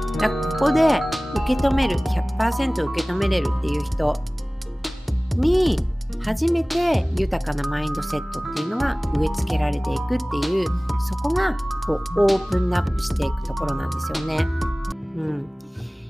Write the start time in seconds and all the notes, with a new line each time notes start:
Already playing: D#1 D#3 A#3 D#4 F#4 A#4 C#6
0.02 closed hi-hat
0.08 closed hi-hat
0.14 D#3, closed hi-hat
0.18 D#4 F#4 D#6, closed hi-hat
0.25 A#4
0.43 closed hi-hat
0.51 E6, closed hi-hat
0.58 closed hi-hat
0.66 F#5 D#6, closed hi-hat
0.90 closed hi-hat
1.01 E6
1.12 D#6, snare, clap, closed hi-hat
1.36 D#1 G#5, kick, closed hi-hat
1.59 D#1, kick, closed hi-hat
1.71 D#1, kick
1.82 A#5, closed hi-hat
1.90 A#1, kick, closed hi-hat
1.98 closed hi-hat
2.06 B1 F#5, kick, closed hi-hat
2.29 closed hi-hat
2.40 A#5, closed hi-hat
2.52 B5, closed hi-hat
2.76 closed hi-hat
2.87 C#6
2.99 snare, clap, closed hi-hat
3.22 B1 D#6, kick, closed hi-hat
3.45 B1 B5, kick, closed hi-hat
3.68 closed hi-hat
3.74 closed hi-hat
3.80 A#1, closed hi-hat
3.86 closed hi-hat
3.92 E1, closed hi-hat
4.15 closed hi-hat
4.27 closed hi-hat
4.38 closed hi-hat
4.62 closed hi-hat
4.85 snare, clap, closed hi-hat
5.08 B1, kick, closed hi-hat
5.31 E2, kick, closed hi-hat
5.43 E1, kick
5.54 closed hi-hat
5.60 closed hi-hat
5.66 D#1, kick, closed hi-hat
5.72 closed hi-hat
5.78 D#1, kick, closed hi-hat
6.01 closed hi-hat
6.13 closed hi-hat
6.24 closed hi-hat
6.36 D#2
6.48 closed hi-hat
6.65 D#1
6.71 snare, clap, closed hi-hat
6.94 D#2, kick, closed hi-hat
7.17 D#1, kick, closed hi-hat
7.41 closed hi-hat
7.46 closed hi-hat
7.52 closed hi-hat
7.58 closed hi-hat
7.64 D#6, closed hi-hat
7.87 closed hi-hat
7.95 E6, closed hi-hat
8.03 closed hi-hat
8.10 D#6, closed hi-hat
8.34 closed hi-hat
8.45 E6
8.56 D#6, snare, clap, closed hi-hat
8.80 D#1 G#5, kick, closed hi-hat
9.03 D#1, kick, closed hi-hat
9.15 D#1, kick
9.26 A#5, closed hi-hat
9.34 A#1, kick, closed hi-hat
9.42 closed hi-hat
9.50 B1 F#5, kick, closed hi-hat
9.73 closed hi-hat
9.84 A#5, closed hi-hat
9.96 B5, closed hi-hat
10.20 closed hi-hat
10.31 C#6
10.43 snare, clap, closed hi-hat
10.66 B1 D#6, kick, closed hi-hat
10.89 B1 B5, kick, closed hi-hat
11.13 closed hi-hat
11.18 closed hi-hat
11.24 A#1, closed hi-hat
11.30 closed hi-hat
11.36 E1 C#6, closed hi-hat
11.59 closed hi-hat
11.71 D#6, closed hi-hat
11.82 C#6, closed hi-hat
12.06 closed hi-hat
12.18 D#6
12.29 snare, clap, closed hi-hat
12.52 B1 E6, kick, closed hi-hat
12.75 E2 E6, kick, closed hi-hat
12.87 E1, kick
12.99 closed hi-hat
13.04 closed hi-hat
13.10 D#1, kick, closed hi-hat
13.16 closed hi-hat
13.22 D#1 A#5, kick, closed hi-hat
13.45 closed hi-hat
13.57 C#6, closed hi-hat
13.69 D#6, closed hi-hat
13.80 D#2
13.92 closed hi-hat
14.04 E6
14.09 D#1
14.15 snare, clap, closed hi-hat
14.38 D#2 F#6, kick, closed hi-hat
14.61 D#1 C#6, kick, closed hi-hat
14.85 closed hi-hat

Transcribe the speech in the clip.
だここで受け止める100%受け止めれるっていう人 に初めて豊かなマインドセットっていうのが植え付けられていくっていうそこがこうオープンアップしていくところなんですよね。うん。